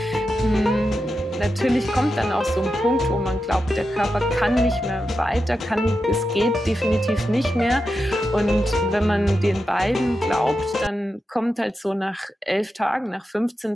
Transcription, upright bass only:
Already playing: A1
0.13 G1
0.39 A#1
0.64 C2
0.91 D#2
1.17 F2
1.43 G2
1.69 A#2
1.95 G#2
2.21 F2
2.47 D#2
2.74 D2
3.00 C2
3.25 A#1
3.42 muted upright bass stroke
3.51 D2
3.78 B1
4.03 G#1
4.30 A#1
4.56 B1
4.82 C2
5.08 D2
5.33 D#2
5.59 F2
5.75 muted upright bass stroke
5.85 G2
6.01 muted upright bass stroke
6.11 A2
6.39 A#2
6.65 F2
6.92 G2
7.17 A#2
7.44 F2
7.70 D2
7.96 C2
8.12 muted upright bass stroke
8.22 A#1
8.48 A1
8.75 E2
9.00 F2
9.27 G2
9.54 D#2
9.69 muted upright bass stroke
9.80 C2
10.06 F2
10.32 D#2
10.58 D2

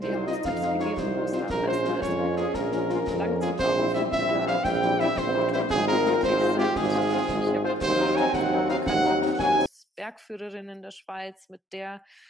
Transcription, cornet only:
Already playing: C5
0.27 D#5
0.45 F5
0.80 C#5
0.99 C5
1.33 C5
1.51 A#4
1.67 C5
2.02 C#5
2.37 G#4
2.54 A#4
3.41 G#4
3.59 C5
3.94 E5
4.12 E5
4.47 F5
4.64 G5
5.00 E5
5.18 C5
5.53 C5
5.70 G#4
5.88 A#4
6.24 C5
6.59 G4
6.77 G#4
7.65 C5
7.82 C5
8.16 G#5
8.34 F#5
8.70 F5
8.87 F#5
9.39 G#5

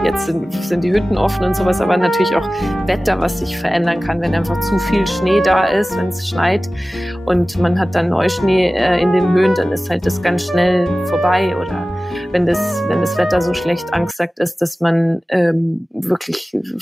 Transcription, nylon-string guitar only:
Already playing: G3 C4 D#4
0.12 D#3
0.52 G3 C4 D#4
0.93 G#2 G3 C4 D#4
1.56 G3 C4 D#4
1.77 D#3
2.19 G3 C4 D#4
2.59 G2 F3 A#3 D4
3.21 F3 A#3 D4
3.41 D3
3.84 F3 A#3 D4
4.25 G2 F3 A#3 D4
4.86 F3 A#3 D4
5.07 D3
5.49 G#3 B3 F4
5.90 F#3 A#3 C#4 F4
6.31 A#3 C#4 F4
6.72 C#3
6.92 A#3 C#4 F4
7.54 F#3 A#3 C#4 F4
8.37 C#3 A#3 C#4 F4
8.79 A#3 C#4 F4
9.20 F#3 B3 D4 G#4
9.61 B3 D4 G#4
10.02 F#3 B3 D4 G#4
10.23 B3 D4 G#4
10.86 F#3 B3 D4 G#4
11.68 F#3 B3 D4 G#4
12.11 B3 D4 G#4
12.51 G#3 B3 F#4 A#4
12.93 B3 F#4 A#4
13.34 D#3
13.55 B3 F#4 A#4

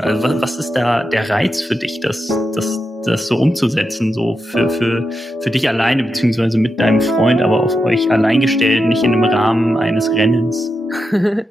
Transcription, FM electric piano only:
0.05 B3 E4 G#4 D5
2.29 A3 E4 G#4 C#5
4.54 B3 E4 G4 D5
4.61 G#4
6.78 A3 C#4 E4 G#4 B4
6.86 C#5
9.02 B3 D4 E4 G#4 D5

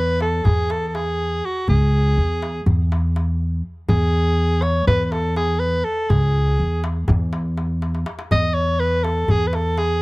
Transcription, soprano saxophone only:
Already playing: B4
0.22 A4
0.44 G#4
0.71 A4
0.87 A4
0.95 G#4
1.45 F#4
1.69 G#4
3.89 G#4
4.62 C#5
4.87 B4
5.05 B4
5.11 A4
5.37 G#4
5.59 B4
5.84 A4
6.10 G#4
8.32 D#5
8.54 C#5
8.80 B4
9.03 A4
9.31 G#4
9.47 B4
9.55 A4
9.78 G#4

